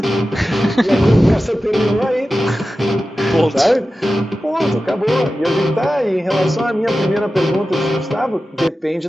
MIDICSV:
0, 0, Header, 1, 3, 480
1, 0, Start_track
1, 0, Tempo, 569260
1, 110, Time_signature, 4, 2, 24, 8
1, 7316, End_track
2, 0, Start_track
2, 0, Title_t, "Overdriven electric guitar"
2, 0, Program_c, 0, 29
2, 29, Note_on_c, 0, 67, 99
2, 35, Note_on_c, 0, 62, 97
2, 37, Note_on_c, 0, 56, 78
2, 39, Note_on_c, 0, 46, 82
2, 156, Note_off_c, 0, 67, 0
2, 160, Note_off_c, 0, 62, 0
2, 161, Note_off_c, 0, 46, 0
2, 161, Note_off_c, 0, 56, 0
2, 432, Note_on_c, 0, 46, 85
2, 436, Note_on_c, 0, 56, 87
2, 439, Note_on_c, 0, 62, 97
2, 441, Note_on_c, 0, 67, 88
2, 534, Note_off_c, 0, 46, 0
2, 536, Note_off_c, 0, 56, 0
2, 537, Note_off_c, 0, 62, 0
2, 538, Note_off_c, 0, 67, 0
2, 750, Note_on_c, 0, 67, 81
2, 753, Note_on_c, 0, 56, 68
2, 753, Note_on_c, 0, 62, 78
2, 758, Note_on_c, 0, 46, 72
2, 937, Note_off_c, 0, 67, 0
2, 938, Note_off_c, 0, 56, 0
2, 938, Note_off_c, 0, 62, 0
2, 941, Note_off_c, 0, 46, 0
2, 1464, Note_on_c, 0, 67, 80
2, 1472, Note_on_c, 0, 62, 75
2, 1473, Note_on_c, 0, 56, 82
2, 1477, Note_on_c, 0, 46, 69
2, 1594, Note_off_c, 0, 67, 0
2, 1598, Note_off_c, 0, 56, 0
2, 1598, Note_off_c, 0, 62, 0
2, 1600, Note_off_c, 0, 46, 0
2, 1948, Note_on_c, 0, 67, 102
2, 1950, Note_on_c, 0, 62, 92
2, 1953, Note_on_c, 0, 56, 86
2, 1960, Note_on_c, 0, 46, 76
2, 2076, Note_off_c, 0, 67, 0
2, 2077, Note_off_c, 0, 62, 0
2, 2079, Note_off_c, 0, 56, 0
2, 2082, Note_off_c, 0, 46, 0
2, 2352, Note_on_c, 0, 46, 89
2, 2359, Note_on_c, 0, 56, 81
2, 2361, Note_on_c, 0, 62, 90
2, 2364, Note_on_c, 0, 67, 96
2, 2453, Note_off_c, 0, 46, 0
2, 2457, Note_off_c, 0, 56, 0
2, 2458, Note_off_c, 0, 62, 0
2, 2460, Note_off_c, 0, 67, 0
2, 2681, Note_on_c, 0, 67, 84
2, 2684, Note_on_c, 0, 62, 75
2, 2687, Note_on_c, 0, 56, 61
2, 2691, Note_on_c, 0, 46, 67
2, 2862, Note_off_c, 0, 67, 0
2, 2864, Note_off_c, 0, 62, 0
2, 2865, Note_off_c, 0, 56, 0
2, 2867, Note_off_c, 0, 46, 0
2, 3394, Note_on_c, 0, 67, 84
2, 3398, Note_on_c, 0, 62, 84
2, 3403, Note_on_c, 0, 56, 75
2, 3404, Note_on_c, 0, 46, 65
2, 3519, Note_off_c, 0, 67, 0
2, 3522, Note_off_c, 0, 62, 0
2, 3524, Note_off_c, 0, 56, 0
2, 3525, Note_off_c, 0, 46, 0
2, 3881, Note_on_c, 0, 67, 98
2, 3888, Note_on_c, 0, 62, 81
2, 3891, Note_on_c, 0, 46, 83
2, 3891, Note_on_c, 0, 56, 81
2, 3954, Note_off_c, 0, 67, 0
2, 3958, Note_off_c, 0, 62, 0
2, 3959, Note_off_c, 0, 46, 0
2, 3959, Note_off_c, 0, 56, 0
2, 4280, Note_on_c, 0, 51, 83
2, 4284, Note_on_c, 0, 61, 85
2, 4288, Note_on_c, 0, 67, 86
2, 4292, Note_on_c, 0, 72, 80
2, 4378, Note_off_c, 0, 51, 0
2, 4381, Note_off_c, 0, 61, 0
2, 4383, Note_off_c, 0, 67, 0
2, 4384, Note_off_c, 0, 72, 0
2, 4598, Note_on_c, 0, 72, 83
2, 4600, Note_on_c, 0, 67, 74
2, 4606, Note_on_c, 0, 61, 64
2, 4609, Note_on_c, 0, 51, 63
2, 4782, Note_off_c, 0, 72, 0
2, 4783, Note_off_c, 0, 67, 0
2, 4786, Note_off_c, 0, 61, 0
2, 4787, Note_off_c, 0, 51, 0
2, 5317, Note_on_c, 0, 72, 83
2, 5324, Note_on_c, 0, 67, 74
2, 5326, Note_on_c, 0, 61, 73
2, 5327, Note_on_c, 0, 51, 73
2, 5442, Note_off_c, 0, 72, 0
2, 5445, Note_off_c, 0, 67, 0
2, 5446, Note_off_c, 0, 61, 0
2, 5447, Note_off_c, 0, 51, 0
2, 5801, Note_on_c, 0, 72, 101
2, 5808, Note_on_c, 0, 67, 83
2, 5811, Note_on_c, 0, 61, 84
2, 5812, Note_on_c, 0, 51, 76
2, 5924, Note_off_c, 0, 72, 0
2, 5927, Note_off_c, 0, 67, 0
2, 5929, Note_off_c, 0, 51, 0
2, 5929, Note_off_c, 0, 61, 0
2, 6203, Note_on_c, 0, 51, 85
2, 6206, Note_on_c, 0, 61, 83
2, 6208, Note_on_c, 0, 67, 86
2, 6213, Note_on_c, 0, 72, 92
2, 6301, Note_off_c, 0, 51, 0
2, 6302, Note_off_c, 0, 61, 0
2, 6304, Note_off_c, 0, 67, 0
2, 6306, Note_off_c, 0, 72, 0
2, 6517, Note_on_c, 0, 72, 78
2, 6520, Note_on_c, 0, 67, 77
2, 6524, Note_on_c, 0, 61, 71
2, 6526, Note_on_c, 0, 51, 66
2, 6702, Note_off_c, 0, 72, 0
2, 6704, Note_off_c, 0, 67, 0
2, 6706, Note_off_c, 0, 51, 0
2, 6706, Note_off_c, 0, 61, 0
2, 7238, Note_on_c, 0, 72, 83
2, 7239, Note_on_c, 0, 67, 80
2, 7245, Note_on_c, 0, 51, 75
2, 7246, Note_on_c, 0, 61, 74
2, 7316, Note_off_c, 0, 51, 0
2, 7316, Note_off_c, 0, 61, 0
2, 7316, Note_off_c, 0, 67, 0
2, 7316, Note_off_c, 0, 72, 0
2, 7316, End_track
3, 0, Start_track
3, 0, Title_t, "Muted overdriven electric guitar strokes"
3, 271, Note_on_c, 9, 29, 46
3, 355, Note_off_c, 9, 29, 0
3, 585, Note_on_c, 9, 29, 47
3, 670, Note_off_c, 9, 29, 0
3, 1070, Note_on_c, 9, 29, 50
3, 1154, Note_off_c, 9, 29, 0
3, 1706, Note_on_c, 9, 29, 54
3, 1790, Note_off_c, 9, 29, 0
3, 2191, Note_on_c, 9, 29, 46
3, 2275, Note_off_c, 9, 29, 0
3, 2515, Note_on_c, 9, 29, 44
3, 2599, Note_off_c, 9, 29, 0
3, 3004, Note_on_c, 9, 29, 45
3, 3089, Note_off_c, 9, 29, 0
3, 3643, Note_on_c, 9, 29, 47
3, 3727, Note_off_c, 9, 29, 0
3, 4120, Note_on_c, 9, 29, 49
3, 4205, Note_off_c, 9, 29, 0
3, 4434, Note_on_c, 9, 29, 46
3, 4518, Note_off_c, 9, 29, 0
3, 4914, Note_on_c, 9, 29, 50
3, 4998, Note_off_c, 9, 29, 0
3, 5558, Note_on_c, 9, 29, 52
3, 5642, Note_off_c, 9, 29, 0
3, 6042, Note_on_c, 9, 29, 50
3, 6126, Note_off_c, 9, 29, 0
3, 6359, Note_on_c, 9, 29, 44
3, 6443, Note_off_c, 9, 29, 0
3, 6834, Note_on_c, 9, 29, 45
3, 6919, Note_off_c, 9, 29, 0
3, 7316, End_track
0, 0, End_of_file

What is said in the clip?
e a conversa terminou aí. Ponto. Sabe? Ponto, acabou. E eu digo, tá, e em relação à minha primeira pergunta, eu disse, Gustavo, depende